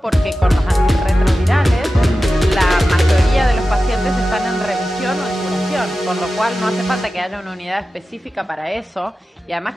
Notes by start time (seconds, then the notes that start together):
0.13 F#1 F#3 F#4 G#4 A#4 D#5, kick, snare, closed hi-hat, riser
0.32 closed hi-hat
0.42 F#1 F#3 F#4 G#4 A#4 F#5
0.51 kick, snare, closed hi-hat
0.70 F#1 F#3 F#4 G#4 A#4 C#5 G#5, open hi-hat
0.75 closed hi-hat
0.89 kick, snare, closed hi-hat
1.09 F#1 F#3 F#4 G#4 A#4 G#5, closed hi-hat
1.28 kick, snare, closed hi-hat
1.38 F#2 F#3 F#4 G#4 A#4 D#5
1.47 closed hi-hat
1.66 A#1 A#3 F4 G#4 B4 D5, kick, snare, closed hi-hat
1.85 snare, closed hi-hat
1.95 A#1 A#3 F4 G#4 B4 D#5 F5
2.04 kick, snare, closed hi-hat
2.23 D#1 D#3 D#4 F#4 C#5 D#5, snare, open hi-hat
2.28 closed hi-hat
2.42 kick, snare, closed hi-hat
2.52 snare
2.61 D#1 D#3 D#4 F#4 C#5 F5 G#5, snare, closed hi-hat
2.71 snare
2.80 kick, snare, closed hi-hat
2.90 D#2 D#3 D#4 F#4 C#5 F5 F#5, snare
3.00 snare, closed hi-hat
3.10 snare
3.19 F#1 F#3 F#4 G#4 A#4 D#5 F#5, snare, clap, floor tom, impact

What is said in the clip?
porque con los antirretrovirales Mm. la mayoría de los pacientes están en remisión o en curación, con lo cual no hace falta que haya una unidad específica para eso y además